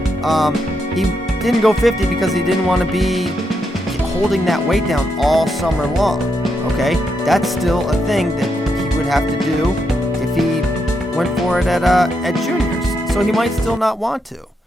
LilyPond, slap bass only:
\new Staff \with { instrumentName = "Slap bass" } { \clef bass \time 4/4 \key b \dorian \tempo 4 = 122 fis,8 fis,8 r16 e,16 r16 fis,16 r8 e,8 r8 cis,8 | fis,8 fis,8 r16 e,16 r16 fis,16 r8 fis,8 fis16 r16 fis,16 b,,16 | e,8 e,8 r8 d,8 r8 d,8 r16 e,16 e,,16 fis,,16 | b,,8 b,,8. r16 a,,8 r16 b,,16 r16 d,16 r16 b,,16 fis,,16 e,,16 |
a,,8 a,,8 r8 fis,,8 r8 fis,,8 r16 a,,16 e,,16 fis,,16 | b,,8 b,,8. r16 a,,8 r16 b,,16 r16 d,16 b,,8 b,,16 r16 | e,8 e,8 r8 d,8 r8 d,8 r16 e,16 e,,16 fis,,16 | }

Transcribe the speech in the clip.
Um, he didn't go 50 because he didn't want to be holding that weight down all summer long. Okay, that's still a thing that he would have to do if he went for it at uh at juniors. So he might still not want to.